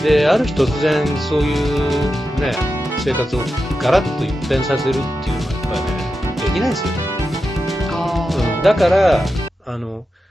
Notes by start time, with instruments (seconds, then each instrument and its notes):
Already playing: trombone D3, fingered electric bass E3, clean electric guitar G3 D4 F#4 A4, horn section G4
0.07 clean electric guitar F#3, tine electric piano G3 A3 D4 A4, kick, snare, ride bell, low conga
0.18 fingered electric bass E3, ride bell, claves, shekere
0.33 clean electric guitar D4 F#4 A4, snare, high conga
0.43 clean electric guitar E3 G3 D4 F#4 A4, kick, ride bell, shekere
0.56 fingered electric bass E2, tine electric piano G3 A3 D4 F#4, snare, ride bell
0.67 clean electric guitar E3, fingered electric bass E3, trombone E3, kick, snare, ride bell, low conga, claves, shekere
0.72 horn section A4
0.81 clean electric guitar D4 F#4 A4
0.92 clean electric guitar G3 D4 F#4 A4, tine electric piano G3 A3 D4 F#4, snare, ride bell, high conga, shekere
1.04 fingered electric bass E2, clean electric guitar F#3, snare
1.08 trombone D3, horn section G4
1.16 ride bell, claves, shekere
1.29 clean electric guitar D4 F#4 A4
1.39 fingered electric bass B1, trombone B2, clean electric guitar D3 G3 D4 F#4 A4, tine electric piano G3 A3 D4 F#4, kick, open hi-hat, high conga, claves, shekere
1.44 horn section E4
1.54 snare, ride bell
1.64 trombone D3, clean electric guitar E3, horn section G4, kick, snare, ride bell, shekere
1.76 fingered electric bass E2, tine electric piano G3 A3 D4 E4, clean electric guitar D4 F#4 A4, kick, high conga, claves
1.88 clean electric guitar D4 F#4 A4, snare, ride bell, shekere
2.01 fingered electric bass B1, clean electric guitar F#3, kick, snare, ride bell, low conga
2.13 snare, ride bell, claves, shekere
2.25 tine electric piano G3 A3 D4 F#4, clean electric guitar D4 F#4 A4, muted fingered electric bass stroke, high conga
2.37 fingered electric bass E2, clean electric guitar E3 G3 D4 F#4 A4, kick, ride bell, shekere
2.41 trombone B2, horn section E4
2.49 muted fingered electric bass stroke, snare
2.54 trombone D3, horn section F#4
2.61 fingered electric bass D2, clean electric guitar E3 F#3 B3 E4 A4, tine electric piano B3 E4 F#4, kick, ride bell, low conga, claves, shekere
2.75 clean electric guitar B3 E4 A4
2.85 clean electric guitar F#3 B3 E4 A4, ride bell, high conga, shekere
2.89 trombone E3, horn section A4
2.98 fingered electric bass D2, clean electric guitar F#3, snare, ride bell
3.08 trombone F#3, tine electric piano B3 E4, ride bell, claves, shekere
3.12 tine electric piano F#4, horn section B4
3.24 clean electric guitar B3 E4
3.32 fingered electric bass D3, clean electric guitar D3 F#3 B3 E4 A4, trombone D3, kick, open hi-hat, high conga, claves, shekere
3.38 horn section F#4
3.46 snare, ride bell
3.51 trombone E3, horn section A4
3.57 clean electric guitar E3, tine electric piano B3 E4, kick, snare, ride bell, shekere
3.61 trombone D3, tine electric piano F#4, horn section F#4
3.70 fingered electric bass D3, clean electric guitar B3 E4 A4, kick, high conga, claves
3.81 clean electric guitar F#3 B3 E4 A4, snare, ride bell, shekere
3.94 clean electric guitar F#3, tine electric piano B3 E4 F#4, kick, snare, ride bell, low conga
4.04 fingered electric bass D3, snare, ride bell, claves, shekere
4.19 clean electric guitar B3 E4, snare, high conga
4.28 clean electric guitar E3 F#3 B3 E4 A4, kick, ride bell, shekere
4.41 fingered electric bass D2, tine electric piano B3 E4 F#4, snare, ride bell
4.52 fingered electric bass D3, clean electric guitar E3, kick, snare, ride bell, low conga, claves, shekere
4.57 trombone E3, horn section A4
4.68 clean electric guitar B3 E4, muted clean electric guitar stroke
4.77 clean electric guitar F#3 E4 A4, tine electric piano B3 E4 F#4, snare, ride bell, high conga, shekere
4.91 fingered electric bass D2, trombone D3, clean electric guitar F#3, snare
4.95 horn section F#4
5.01 ride bell, high conga, claves, shekere
5.15 clean electric guitar B3 E4 A4
5.26 fingered electric bass A1, trombone B2, clean electric guitar D3 F#3 B3 E4 A4, tine electric piano B3 E4 F#4, horn section E4, kick, open hi-hat, high conga, claves, shekere
5.39 snare, ride bell, low conga
5.49 trombone D3, clean electric guitar E3, horn section F#4, kick, ride bell, shekere
5.63 fingered electric bass D2, tine electric piano B3 E4 F#4, clean electric guitar B3 E4 A4, kick, high conga, claves
5.74 clean electric guitar B3 E4 A4, muted clean electric guitar stroke, snare, ride bell, high conga, shekere
5.87 fingered electric bass A1, clean electric guitar F#3, kick, snare, ride bell, high conga
5.98 snare, ride bell, low conga, claves, shekere
6.11 tine electric piano B3 E4 F#4, clean electric guitar B3 E4 A4, snare, low conga
6.22 fingered electric bass D2, trombone D3, clean electric guitar F#3 B3 E4 A4, horn section F#4, muted clean electric guitar stroke, kick, ride bell, low conga, shekere
6.37 trombone D3, horn section G4, snare, low conga
6.46 fingered electric bass E2, clean electric guitar E3 G3 D4 F#4 A4, tine electric piano G3 A3 D4 F#4, kick, ride bell, low conga, claves, shekere
6.59 clean electric guitar D4 F#4 A4
6.70 trombone E3, clean electric guitar G3 F#4, horn section A4, muted clean electric guitar stroke, snare, ride bell, high conga, shekere
6.84 fingered electric bass E2, clean electric guitar F#3, snare, ride bell
6.94 tine electric piano G3 A3 D4 F#4, trombone G3, horn section B4, ride bell, high conga, claves, shekere
7.08 clean electric guitar D4 F#4 A4
7.18 clean electric guitar D3 G3 D4 F#4 A4, trombone D3, fingered electric bass E3, horn section G4, kick, open hi-hat, high conga, claves, shekere
7.32 trombone E3, horn section A4, snare, ride bell, low conga
7.41 clean electric guitar E3, tine electric piano G3 A3 D4 F#4, horn section G4, kick, ride bell, shekere
7.46 trombone D3
7.54 fingered electric bass E3, clean electric guitar D4 A4, muted clean electric guitar stroke, kick, high conga, claves
7.67 clean electric guitar G3 D4 F#4, snare, ride bell, shekere
7.79 clean electric guitar F#3, tine electric piano G3 A3 D4 F#4, kick, snare, ride bell, low conga
7.89 fingered electric bass E3, ride bell, claves, shekere
8.03 clean electric guitar D4 F#4 A4, snare, high conga
8.14 clean electric guitar E3 D4 A4, muted clean electric guitar stroke, kick, ride bell, shekere
8.26 fingered electric bass E2, tine electric piano G3 A3 D4 F#4, snare, ride bell, high conga
8.38 clean electric guitar E3, fingered electric bass E3, horn section A4, kick, snare, ride bell, low conga, claves, shekere
8.44 trombone E3
8.53 clean electric guitar D4 A4
8.62 tine electric piano G3 A3 D4 E4, clean electric guitar D4 F#4 A4, ride bell, high conga, shekere
8.76 fingered electric bass E2, clean electric guitar F#3, snare
8.80 trombone D3, horn section G4
8.86 ride bell, claves, shekere
9.00 clean electric guitar D4 F#4 A4
9.09 fingered electric bass B1, clean electric guitar D3 G3 D4 F#4 A4, tine electric piano G3 A3 D4, kick, open hi-hat, claves, shekere
9.13 trombone B2, horn section E4, tine electric piano A4, high conga
9.25 snare, ride bell
9.35 trombone D3, clean electric guitar E3, horn section G4, kick, ride bell, shekere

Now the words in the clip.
で、ある日突然そういうね、生活をガラッと一変させるっていうのはやっぱりね、できないんですよね。うん。だか、ら、あの、